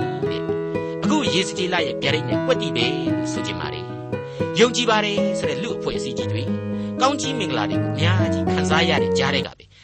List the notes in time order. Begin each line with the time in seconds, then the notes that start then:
Already playing: E3 F#4
0.01 C#3
0.22 E3 G#4
0.49 G#4
0.75 B4
1.04 G#3
1.27 B4
1.57 G#4
1.78 C#5
2.03 B4
2.09 B2
2.31 E3 E4
2.55 G#4
2.82 F#4
3.06 B2 D#4
3.36 B3
3.63 F#4
3.90 D#4
4.12 C#3 B4
4.39 E3 B4
4.66 B3
4.91 G#3
5.17 G#3 C#5
5.44 B4
5.70 G#4
5.95 G#4
6.18 G#2 B4
6.47 G#3
6.72 B4
6.98 D#4
7.23 D#3
7.72 A2 D#4
8.00 G#2
8.19 E4
8.24 F#2
8.47 F#3 F#4
8.71 F#4
8.97 A#4
9.26 C#3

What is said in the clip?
တဲ့အခုယေစကြည်လရဲ့ဗျာဒိတ်နဲ့ကွက်တိပဲလို့ဆိုကြပါလေယုံကြည်ပါတယ်ဆိုတဲ့လူအဖွဲ့အစည်းကြီးတွေကောင်းကြီးမင်္ဂလာတွေကိုအများကြီးခံစားရတဲ့ကြားတဲ့ကပဲ